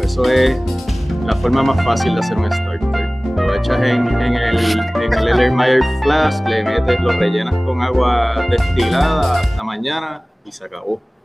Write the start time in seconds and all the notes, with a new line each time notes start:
Already playing: F4
0.03 F2, kick, closed hi-hat
0.22 A#3 C4 D#4 F4, cross-stick, closed hi-hat
0.35 F2, closed hi-hat
0.45 A#3 C4 D#4 F4, kick, closed hi-hat
0.65 F2 A#3 C4 F4, closed hi-hat
0.78 closed hi-hat
0.88 F2, kick, snare
1.00 D2
1.09 A3 C4 F4, high tom
1.20 A3 C4 F4
1.31 F2, kick, mid tom
1.43 mid tom
1.53 A3 C4 D#4, floor tom
1.57 F5
1.66 floor tom
1.74 F2
1.78 F5
1.86 F2
1.93 A3 C4 F4
2.00 G5
2.05 F3 A3 C4 F4
2.21 A5
2.36 F2 A3 C4 F4
2.51 F5
2.81 C2 A3 C4 G4
2.94 F5
3.24 A3 C4 F4
3.36 F2 D#5
3.45 A#1 D5
3.57 A#1
3.65 A#3 D4 F4
3.70 D5
3.77 A#2 A#3 D4 F4
3.91 F5
3.97 F5
4.06 A#3 D4 F5
4.10 A#1 G4 F5
4.20 F5
4.27 F5
4.35 F5
4.43 F5
4.48 A#3 F5
4.52 F2 D4 F4 F5
4.64 F5
4.71 F5
4.79 F5
4.95 A#3 D4 F4 D5
5.08 B1
5.16 C2 E5
5.28 C2
5.37 C4 E4 G4 G5
5.49 C3 C4 E4 G4
5.59 A5
5.80 C2 C4 E4 G4 A#5
6.02 A5
6.22 G2 C4 E4 A4 G5
6.46 G5
6.66 C4 E4 G4 E5
6.77 C2
6.87 F2 F5
6.98 F2
7.08 C4 F4 A4 F5
7.19 F3 C4 F4 G4
7.51 F2 C4 F4 A4
7.93 C2 C4 F4 A4
8.36 C4 F4 A4 F5
8.48 F2
8.58 F2 F5, kick, closed hi-hat
8.69 F2
8.78 C4 F4 G4 G5, cross-stick, closed hi-hat
8.91 F3 C4 F4 G4, closed hi-hat
9.01 A5, kick, closed hi-hat
9.20 F2 C4 F4 A4, closed hi-hat
9.34 F5, closed hi-hat
9.43 kick, closed hi-hat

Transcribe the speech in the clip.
Eso es la forma más fácil de hacer un starter. Lo echas en, en el, en el Ellermeyer Flask, le metes, lo rellenas con agua destilada hasta mañana y se acabó.